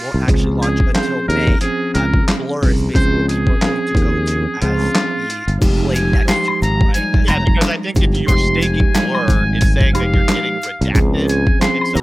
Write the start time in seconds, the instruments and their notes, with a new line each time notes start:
Already playing: muted trumpet F4
0.14 fretless electric bass C2
0.26 fretless electric bass C#2, tine electric piano F3 C4 C#4 G#4, kick, closed hi-hat
0.62 muted trumpet G#4, closed hi-hat
0.80 kick
0.93 tine electric piano F3 C4 C#4 G#4, muted trumpet C5, snare, clap, closed hi-hat
1.28 fretless electric bass D#2, muted trumpet A#4, closed hi-hat
1.47 kick
1.61 tine electric piano F3 C4 C#4 G#4, muted trumpet G#4, closed hi-hat
1.94 fretless electric bass C#2, muted trumpet A#4, closed hi-hat
2.14 kick
2.28 snare, clap, closed hi-hat
2.61 fretless electric bass C2, tine electric piano F3 C4 C#4 G#4, kick, open hi-hat
2.94 fretless electric bass C#2, tine electric piano F3 C4 C#4 G#4, muted trumpet C5, kick, closed hi-hat
3.29 muted trumpet G#4, closed hi-hat
3.47 kick
3.61 tine electric piano F3 C4 C#4 G#4, snare, clap, closed hi-hat
3.95 fretless electric bass D#2, kick, closed hi-hat
4.27 closed hi-hat
4.61 fretless electric bass C#2, tine electric piano F3 C4 C#4 G#4, muted trumpet F4, closed hi-hat
4.81 snare
4.95 snare, clap, closed hi-hat
5.30 closed hi-hat
5.48 fretless electric bass G1, closed hi-hat
5.59 fretless electric bass F1, tine electric piano F3 G#3 D#4 G4, kick, closed hi-hat, crash, shaker
5.94 muted trumpet G#5, closed hi-hat, shaker
6.13 kick
6.25 tine electric piano F3 G#3 D#4 G4, muted trumpet C6, snare, clap, closed hi-hat, shaker
6.48 high woodblock
6.62 fretless electric bass G#1, muted trumpet A#5, closed hi-hat, shaker
6.81 kick
6.94 tine electric piano F3 G#3 D#4, muted trumpet G#5, closed hi-hat, shaker
6.98 tine electric piano G3
7.14 kick
7.27 fretless electric bass F1, muted trumpet A#5, closed hi-hat, high woodblock, shaker
7.47 kick
7.62 snare, clap, closed hi-hat, shaker
7.94 fretless electric bass G1, tine electric piano F3 G#3 D#4 G4, kick, closed hi-hat, shaker
8.15 closed hi-hat
8.28 fretless electric bass F1, tine electric piano F3 G#3 D#4 G4, muted trumpet C6, kick, closed hi-hat, shaker
8.61 muted trumpet G#5, closed hi-hat, shaker
8.80 kick
8.94 tine electric piano F3 G3 G#3 D#4, snare, clap, closed hi-hat, shaker
9.15 high woodblock
9.28 fretless electric bass G#1, kick, closed hi-hat, shaker
9.61 kick, closed hi-hat, shaker
9.81 kick
9.92 fretless electric bass F1, tine electric piano F3 G#3 D#4 G4, muted trumpet F5, closed hi-hat, high woodblock, shaker
10.14 kick
10.28 snare, clap, closed hi-hat, shaker
10.62 closed hi-hat, shaker
10.81 fretless electric bass C2, closed hi-hat
10.93 fretless electric bass C#2, tine electric piano F3 C4 C#4 G#4, kick, closed hi-hat, shaker
11.28 muted trumpet G#5, closed hi-hat, shaker
11.47 kick
11.60 tine electric piano F3 C4 C#4 G#4, muted trumpet C6, snare, clap, closed hi-hat, shaker
11.81 high woodblock
11.95 fretless electric bass D#2, muted trumpet A#5, closed hi-hat, shaker